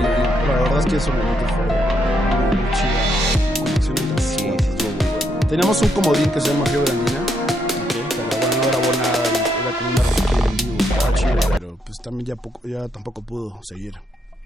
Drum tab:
CC |----------------|----------------|----------------|----------------|
HH |--x---x---x---x-|--x---x---x---x-|--x---x---x---x-|--x---x---x---x-|
SD |--------o-------|--------o-------|o--o--o-o-----o-|o-----o-o--o--o-|
BD |----------------|----------------|o---o---o---o---|o---o---o---o---|

CC |----------------|----------------|x---------------|
HH |--x---x---x---x-|--x---x---x-----|--x---o---x---x-|
SD |o-o-o-o-o-o-o-o-|oooooooooooo----|--o-----o-------|
BD |o---o---o---o---|o---o---o-------|o---------------|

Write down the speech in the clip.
y, bueno, la verdad es que en su momento fue muy muy chida la, la conexión entre los Sí, cuatro. sí, estuvo muy bueno. Teníamos un comodín que se llama Fiebre Andina, Ok. pero bueno, no grabó nada y era como un arlequín en vivo. Estaba chido, pero pues también ya, poco, ya tampoco pudo seguir.